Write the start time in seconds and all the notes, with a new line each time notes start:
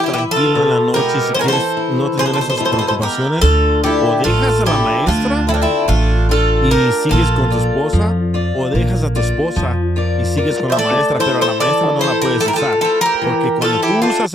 Already playing: E3
0.04 E4 G4
0.10 E4 G4 B4 E5
0.18 E4
0.31 A4
0.36 F4
0.55 B2
0.94 G#3 B3 E4 G4 A#4
1.34 E3 C5
1.39 G#4 A#4
1.44 F#4
1.48 C5
1.53 A4
1.77 E4
2.17 B2 G#4 C5
2.26 A4 C5
2.33 A4 C5
2.41 A4 C5
2.50 A4 C5
2.57 G#3 B3 E4 A4 C5
2.65 A4 C5
2.72 A4 C5
2.79 A4 C5
2.87 A4 C5
3.01 E4 G4 A#4
3.41 D2 D3 F4 A4
3.84 F3 D4 E4 G4 A4
4.24 A1 A3 F4 A4
4.65 F3 D4 E4 G4 A4
5.06 D2 D3 D4 F4
5.47 C4 D4 E4 F4 A4
5.54 A#3 D4
5.62 C4 E4
5.88 A1 A3 D4 F4
6.29 D4 F4 A4
6.70 D4 F4 G4 A#4
7.09 A#1 A#3 F4 A4
7.50 F4 D5
7.93 F2 F3
8.34 F4 D5
8.74 A#1 A#3
9.16 F4 D5
9.56 F2 F3
9.96 F4 A#4 D5
10.37 F4 A#4 D5
10.70 C5 E5
10.77 A3 A4 D5
11.19 E4 A4 C5
11.41 A4 C5
11.60 E3 A4 D5
11.99 E4 A4 C5
12.04 A4
12.21 G4 A#4
12.40 A3 A4
12.46 E4 A#4
12.53 G4 A4
12.58 F4
12.81 E4 F4 A4 C5
13.01 A#4
13.06 G4
13.22 E3
13.61 F4 A4 C5 E5
13.82 E4 G4
14.01 C4 D4 F4 A4 C5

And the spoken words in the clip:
tranquilo en la noche, si quieres no tener esas preocupaciones, o dejas a la maestra y sigues con tu esposa, o dejas a tu esposa y sigues con la maestra, pero a la maestra no la puedes usar, porque cuando tú usas